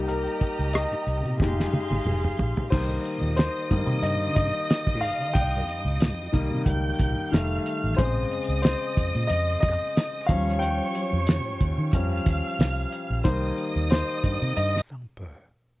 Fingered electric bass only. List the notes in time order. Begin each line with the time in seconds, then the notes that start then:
Already playing: C2
0.59 C#2
1.07 C2
1.25 C3
1.40 F1
1.73 muted fingered electric bass stroke
1.91 G#1
2.05 F1
2.39 A#1
2.72 C2
3.22 D#2
3.71 G2
3.87 C3
4.02 G2
4.36 G2
5.35 C2
5.85 C#2
6.34 C2
6.51 C3
6.66 C#2
7.00 C2
7.33 F1
7.84 A1
7.99 A#1
8.49 C#2
8.97 F2
9.15 A#2
9.30 F2
9.63 F2
10.29 D#2
11.13 F2
11.61 D#2
11.78 D#3
11.93 F2
12.26 D#2
12.59 C2
13.10 A#1
13.25 C2
13.76 D#2
14.24 G2
14.42 C3
14.57 G2